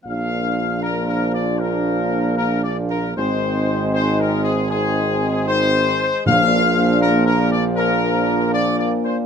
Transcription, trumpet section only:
\new Staff \with { instrumentName = "Trumpet section" } { \time 4/4 \key bes \mixolydian \tempo 4 = 78 f''4 \tuplet 3/2 { bes'8 bes'8 d''8 } bes'4 \tuplet 3/2 { bes'8 d''8 bes'8 } | c''4 \tuplet 3/2 { c''8 bes'8 aes'8 } aes'4 c''4 | f''4 \tuplet 3/2 { bes'8 bes'8 d''8 } bes'4 \tuplet 3/2 { d''8 d''8 c''8 } | }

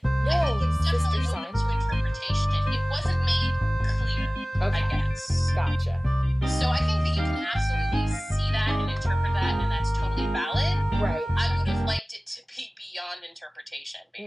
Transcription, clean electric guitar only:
\new Staff \with { instrumentName = "Clean electric guitar" } { \time 4/4 \key c \minor \tempo 4 = 80 r1 | r1 | r8 <g c' ees' g'>16 r8. <g c' ees' g'>16 r8. <aes c' ees' aes'>16 r8. <aes c' ees' aes'>16 r16 | r8 <aes c' f' aes'>16 r8. <aes c' f' aes'>16 r8. <g bes d' g'>16 r8. <g bes d' g'>16 r16 | }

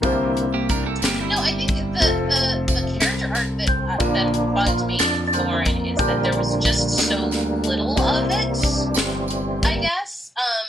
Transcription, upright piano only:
<<
  \new Staff \with { instrumentName = "Upright piano" } { \time 6/8 \key c \dorian \tempo 4. = 61 <bes c' e' g' c''>2. | <c' f' a'>2. | <d' f' bes'>2. | <d' g' bes'>2. |
<d' e' g' c''>2. | }
  \new Staff \with { instrumentName = "Upright piano" } { \clef bass \time 6/8 \key c \dorian c4. r4. | r2. | bes,4. r4. | bes,4. r4. |
c4. r4. | }
>>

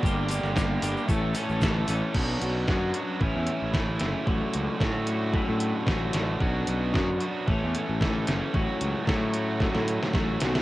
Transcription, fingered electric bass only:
\new Staff \with { instrumentName = "Fingered electric bass" } { \clef bass \time 4/4 \key d \major \tempo 4 = 113 g,,8. g,,8. g,,16 r16 a,,8 r16 a,,8. a,,16 r16 | b,,8 b,,8 fis,8 r8 a,,16 e,16 r16 a,,8. fis,,16 r16 | a,,16 r16 cis,16 r16 a,4~ a,16 a,8 r16 a,,8 a,,8 | b,,8 b,,8 fis,8 r8 a,,16 e,16 r16 a,,8. fis,,16 r16 |
a,,16 r16 cis,16 r16 a,4~ a,16 a,8 r16 a,,8 b,,8 | }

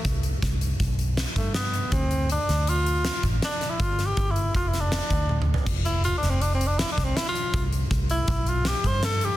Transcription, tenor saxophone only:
\new Staff \with { instrumentName = "Tenor saxophone" } { \time 5/4 \key c \major \tempo 4 = 160 r2. r8 a8 b4 | c'4 d'4 f'4. r8 \tuplet 3/2 { d'4 e'8 } | \tuplet 3/2 { f'4 g'8~ g'8 e'4 f'8 e'8 d'8~ } d'4. r8 | r8 e'8 \tuplet 3/2 { f'8 d'8 c'8 d'8 c'8 d'8 e'8 d'8 c'8 e'8 f'4~ } |
f'8 r4 e'4 f'8 g'8 c''8 a'8 g'8 | }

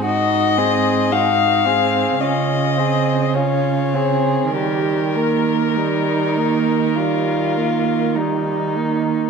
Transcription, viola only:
\new Staff \with { instrumentName = "Viola" } { \time 4/4 \key ees \mixolydian \tempo 4 = 51 ees'8 c'8 ees'8 c'8 des'8 c'8 des'8 c'8 | g8 bes8 g8 bes8 g8 bes8 g8 bes8 | }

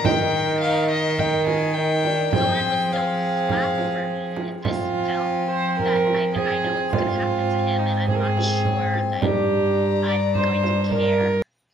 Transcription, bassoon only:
\new Staff \with { instrumentName = "Bassoon" } { \time 4/4 \key f \dorian \tempo 4 = 105 ees'2 ees'4 ees'8 d'8 | c'4 c'2~ c'8 r8 | c'2. c'4 | c'2 c'2 |
d'2. d'8 r8 | }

